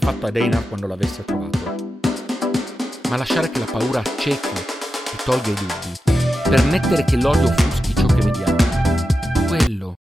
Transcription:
0.02 synth stab G3 B3 D4 E4, kick, snare, closed hi-hat
0.27 closed hi-hat
0.40 synth stab G3 B3 D4 E4
0.53 kick, snare, closed hi-hat
0.78 closed hi-hat
1.03 kick, snare, closed hi-hat
1.28 synth stab G3 B3 D4 E4, closed hi-hat
1.54 kick, snare, closed hi-hat
1.66 synth stab G3 B3 D4 E4
1.79 closed hi-hat
2.04 synth stab G3 B3 D4 E4, kick, snare, closed hi-hat, shaker
2.16 shaker
2.29 snare, closed hi-hat, shaker
2.42 synth stab G3 B3 D4 E4, shaker
2.54 kick, snare, closed hi-hat, shaker
2.67 shaker
2.80 snare, closed hi-hat, shaker
2.93 shaker
3.05 kick, snare, closed hi-hat, shaker
3.18 shaker
3.30 synth stab G3 B3 D4 E4, snare, closed hi-hat, shaker
3.43 shaker
3.55 kick, snare, closed hi-hat, shaker
3.68 synth stab G3 B3 D4 E4, shaker
3.81 snare, closed hi-hat, shaker
3.93 shaker
4.06 synth stab G3 B3 D4 E4, kick, snare, closed hi-hat, shaker
4.18 snare, shaker
4.31 snare, open hi-hat, shaker
4.43 synth stab G3 B3 D4 E4, snare, shaker
4.56 kick, snare, closed hi-hat, shaker
4.69 snare, shaker
4.81 snare, open hi-hat, shaker
4.94 snare, shaker
5.06 kick, snare, closed hi-hat, shaker
5.19 snare, shaker
5.32 synth stab G3 B3 D4 E4, snare, open hi-hat, shaker
5.44 snare, shaker
5.57 snare, closed hi-hat, shaker
5.69 synth stab G3 B3 D4 E4, snare, shaker
5.82 open hi-hat, shaker
5.95 shaker
6.07 upright bass E1, synth stab E3 G3 B3 D4 E4, supersaw synth D5, kick, closed hi-hat, crash, shaker
6.20 closed hi-hat, shaker
6.33 supersaw synth E5, open hi-hat, shaker
6.45 upright bass E2, synth stab E3 G3 B3 D4 G4, closed hi-hat, shaker
6.57 supersaw synth G5, kick, snare, clap, closed hi-hat, shaker
6.71 upright bass E1, closed hi-hat, shaker
6.83 upright bass E2, synth stab E3 G3 B3 D4 E4, supersaw synth E5, open hi-hat, shaker
6.96 closed hi-hat, shaker
7.08 supersaw synth G5, kick, closed hi-hat, shaker
7.21 upright bass E1, closed hi-hat, shaker
7.33 upright bass E2, synth stab E3 G3 B3 D4 E4, supersaw synth E5, open hi-hat, shaker
7.46 closed hi-hat, shaker
7.58 kick, snare, clap, closed hi-hat, shaker
7.71 upright bass E1, closed hi-hat, shaker
7.84 upright bass F#1, open hi-hat, shaker
7.96 upright bass F1, synth stab E3 G3 B3 D4 F#4, closed hi-hat, shaker
8.09 upright bass E1, synth stab E3 G3 B3 D4 E4, supersaw synth D5, kick, closed hi-hat, shaker
8.22 closed hi-hat, shaker
8.34 supersaw synth E5, open hi-hat, shaker
8.47 upright bass E2, synth stab E3 G3 B3 D4 E4, closed hi-hat, shaker
8.59 supersaw synth G5, kick, snare, clap, closed hi-hat, shaker
8.72 upright bass E1, closed hi-hat, shaker
8.85 upright bass E2, synth stab E3 G3 B3 D4 E4, supersaw synth E5, open hi-hat, shaker
8.98 closed hi-hat, shaker
9.10 supersaw synth G5, kick, closed hi-hat, shaker
9.23 upright bass E1, closed hi-hat, shaker
9.35 upright bass E2, synth stab E3 G3 B3 D4 E4, supersaw synth E5, open hi-hat, shaker
9.48 closed hi-hat, shaker
9.60 kick, snare, clap, closed hi-hat, shaker

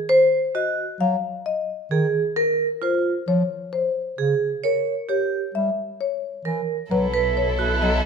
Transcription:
0.09 vibraphone C5, marimba C5
0.55 vibraphone F#4, marimba D#5
1.00 bass clarinet F#3, marimba F5
1.46 marimba D#5
1.91 bass clarinet D#3, vibraphone G#4
2.36 vibraphone A#4, marimba A#4
2.82 vibraphone F4, marimba C5
3.28 bass clarinet F3, marimba C#5
3.73 marimba C5
4.18 bass clarinet C#3, vibraphone G#4
4.64 marimba A#4, vibraphone C#5
5.09 vibraphone G4, marimba C#5
5.54 bass clarinet G3, marimba E5
6.01 marimba C#5
6.45 bass clarinet E3, vibraphone A#4
6.90 double bass section B1, bass clarinet F#3, violin section E4 A4, marimba B4
7.14 vibraphone B4
7.37 marimba C#5
7.59 vibraphone F#4
7.82 bass clarinet F#3, marimba D#5

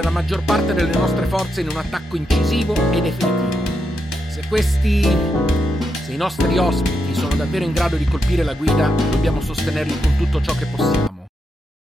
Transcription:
0.03 upright bass D#2, ride
0.34 ride
0.48 grand piano D#3 G#3 C#4 F#4 C#5, snare, hi-hat pedal, ride
0.79 kick, ride
0.93 upright bass B1, grand piano F#3 B3 F4 A#4 D#5, ride
1.25 kick
1.39 hi-hat pedal, ride
1.70 ride
1.84 upright bass D#2
2.30 upright bass D#2, grand piano D#3 G#3 C#4 F#4 B4, hi-hat pedal, ride
2.61 ride
2.76 upright bass B1, grand piano F3 A#3 D#4 G#4 C#5, ride
3.20 grand piano F#3 B3 F4 A#4 D#5, hi-hat pedal, ride
3.52 ride
3.66 upright bass D#2, ride
3.98 ride
4.12 hi-hat pedal, ride
4.43 ride
4.57 upright bass C#2, ride
5.03 grand piano E3 A3 D4 G4 C5, hi-hat pedal, ride
5.18 upright bass D#2
5.33 upright bass B1, grand piano D#3 G#3 C#4 F#4 B4
5.49 upright bass D#2, ride
5.80 snare
5.95 hi-hat pedal, ride
6.39 upright bass B1, grand piano C#3 F#3 B3 E4 A4, ride
6.86 upright bass F#2, hi-hat pedal, ride
7.17 snare
7.31 upright bass D#2, ride
7.76 upright bass C#2, hi-hat pedal, ride
8.08 kick
8.22 upright bass B1, ride
8.53 muted upright bass stroke
8.67 upright bass G#1, grand piano D#3 G#3 C#4 F#4 B4, hi-hat pedal, ride
8.98 snare, ride
9.12 upright bass A1, ride
9.28 upright bass F#1
9.43 upright bass D#1
9.58 upright bass F#1, hi-hat pedal, ride
9.89 snare, ride
10.03 upright bass C#2, ride
10.49 upright bass B1, hi-hat pedal, ride
10.79 grand piano D#3 G#3 C#4 F#4 B4
10.94 upright bass A1, ride

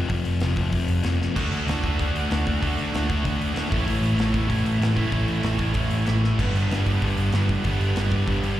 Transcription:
0.09 picked electric bass F1, distorted electric guitar F2 C3 F3, kick, open hi-hat
0.25 picked electric bass F1, open hi-hat
0.40 picked electric bass F1, distorted electric guitar F2 C3 F3, snare, open hi-hat
0.56 picked electric bass F1, distorted electric guitar F2 C3 F3, kick, open hi-hat
0.71 picked electric bass F1, distorted electric guitar F2 C3 F3, kick, open hi-hat
0.88 picked electric bass F1, open hi-hat
1.03 picked electric bass F1, distorted electric guitar F2 C3 F3, snare, open hi-hat
1.18 distorted electric guitar F2 C3 F3, snare
1.34 picked electric bass D2, distorted electric guitar D3 A3 D4 F#4 A4, kick, crash
1.52 picked electric bass D2, open hi-hat
1.66 picked electric bass D2, distorted electric guitar D3 A3 D4 F#4, snare, open hi-hat
1.83 picked electric bass D2, distorted electric guitar D3 A3 D4 F#4, kick, open hi-hat
1.99 picked electric bass D2, distorted electric guitar D3 A3 D4 F#4, kick, open hi-hat
2.15 picked electric bass D2, open hi-hat
2.30 picked electric bass D2, distorted electric guitar D3 A3 D4 F#4, snare, open hi-hat
2.45 distorted electric guitar D3 A3 D4 F#4, kick, open hi-hat
2.60 picked electric bass D2, distorted electric guitar D3 A3 D4 F#4 A4, kick, open hi-hat
2.78 picked electric bass D2, open hi-hat
2.91 picked electric bass D2, distorted electric guitar D3 A3 D4 F#4, open hi-hat
2.96 snare
3.08 picked electric bass D2, distorted electric guitar D3 A3 D4 F#4, kick, open hi-hat
3.23 picked electric bass D2, distorted electric guitar D3 A3 D4 F#4, kick, open hi-hat
3.41 picked electric bass D2, open hi-hat
3.55 picked electric bass D2, distorted electric guitar D3 A3 D4 F#4, snare, open hi-hat
3.70 picked electric bass A1, distorted electric guitar A2 E3 A3 C#4 E4, kick, open hi-hat
3.86 picked electric bass A1, distorted electric guitar A2 E3 A3 C#4 E4, open hi-hat
4.01 picked electric bass A1, open hi-hat
4.15 picked electric bass A1, distorted electric guitar E3 A3 E4, open hi-hat
4.20 distorted electric guitar A2 E3 A3 C#4, snare
4.34 picked electric bass A1, distorted electric guitar A2 E3 A3 C#4 E4, kick, open hi-hat
4.48 picked electric bass A1, distorted electric guitar A2 E3 A3 C#4 E4, kick, open hi-hat
4.65 picked electric bass A1, open hi-hat
4.79 picked electric bass A1, distorted electric guitar A2 E3 A3 C#4 E4, open hi-hat
4.83 snare
4.95 distorted electric guitar A2 E3 A3 C#4 E4, kick, open hi-hat
5.10 picked electric bass A1, distorted electric guitar A2 E3 A3 C#4 E4, kick, open hi-hat
5.28 picked electric bass A1, open hi-hat
5.42 picked electric bass A1, distorted electric guitar A2 E3 A3 C#4 E4, snare, open hi-hat
5.58 picked electric bass A1, distorted electric guitar A2 E3 A3 C#4 E4, kick, open hi-hat
5.74 picked electric bass A1, distorted electric guitar A2 E3 A3 C#4 E4, kick, open hi-hat
5.91 picked electric bass A1, open hi-hat
6.06 picked electric bass A1, distorted electric guitar A2 E3 A3 C#4 E4, snare, open hi-hat
6.23 distorted electric guitar A2 E3 A3 C#4 E4, snare
6.39 picked electric bass G1, distorted electric guitar G2 D3 G3 B3 D4, kick, crash
6.54 picked electric bass G1, open hi-hat
6.70 picked electric bass G1, distorted electric guitar G2 D3 G3 B3 D4, snare, open hi-hat
6.86 picked electric bass G1, distorted electric guitar G2 D3 G3 B3 D4, kick, open hi-hat
7.02 picked electric bass G1, distorted electric guitar G2 D3 G3 B3 D4, kick, open hi-hat
7.17 picked electric bass G1, open hi-hat
7.32 picked electric bass G1, distorted electric guitar G2 D3 G3 B3 D4, snare, open hi-hat
7.49 distorted electric guitar G2 D3 G3 B3 D4, kick, open hi-hat
7.64 picked electric bass G1, distorted electric guitar G2 D3 G3 B3 D4, kick, open hi-hat
7.81 picked electric bass G1, open hi-hat
7.95 picked electric bass G1, distorted electric guitar G2 D3 G3 B3 D4, snare, open hi-hat
8.11 picked electric bass G1, distorted electric guitar G2 D3 G3 B3 D4, kick, open hi-hat
8.26 picked electric bass G1, distorted electric guitar G2 D3 G3 B3 D4, kick, open hi-hat
8.42 picked electric bass G1, open hi-hat

